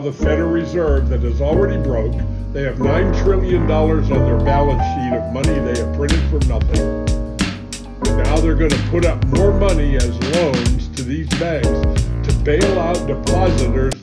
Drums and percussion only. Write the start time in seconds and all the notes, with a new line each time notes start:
5.44 kick, closed hi-hat
5.75 closed hi-hat
6.09 snare, closed hi-hat
6.42 kick, closed hi-hat
6.61 kick
6.74 kick, closed hi-hat
7.07 kick, closed hi-hat
7.39 snare, closed hi-hat
7.73 closed hi-hat
8.05 closed hi-hat
8.25 snare, closed hi-hat
8.36 closed hi-hat
8.70 snare, closed hi-hat
9.03 kick, closed hi-hat
9.22 kick
9.35 kick, closed hi-hat
9.69 closed hi-hat
10.00 closed hi-hat
10.22 snare
10.33 snare, closed hi-hat
10.54 snare
10.66 kick, closed hi-hat
10.97 closed hi-hat
11.31 snare, closed hi-hat
11.63 kick, closed hi-hat
11.83 kick
11.96 kick, closed hi-hat
12.29 kick, closed hi-hat
12.61 snare, closed hi-hat
12.95 closed hi-hat
13.27 closed hi-hat
13.47 snare
13.58 closed hi-hat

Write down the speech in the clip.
the Federal Reserve that is already broke, they have $9 trillion on their balance sheet of money they have printed for nothing. And now they're going to put up more money as loans to these banks to bail out depositors